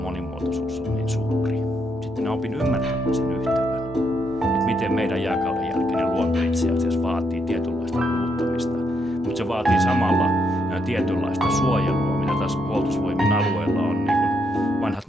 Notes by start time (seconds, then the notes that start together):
Already playing: D2 C4 D4 F4 A4 D5
0.40 C4 D4 F4 A4
0.86 A2
1.29 C4 D4 F4 A4
2.16 C4 D4 F4 A4
2.60 C2 D5
3.05 C4 D4 E4 A4
3.46 E5
3.94 C4 D4 E4 A4
4.41 G2 A5
4.89 C4 D4 E4 A4
5.31 G5
5.74 C4 D4 E4 A4
5.94 E5
6.18 E2
6.61 B3 D4 E4 G4
7.48 B3 D4 E4 G4
7.92 B2 B5 D6
7.98 E6 G6
8.38 B3 D4 E4 G4
9.25 B3 D4 E4 G4
9.65 F#2 G#5
10.09 A3 C#4 D#4 F#4 A5
10.98 A3 C#4 D#4 F#4
11.41 C#2 C#6
11.86 A3 C#4 D#4 F#4
12.28 C6
12.75 A3 C#4 D#4 F#4
13.19 G#2 A#5
13.66 A#3 C#4 D#4 F#4
14.08 G#5
14.54 A#3 C#4 D#4 F#4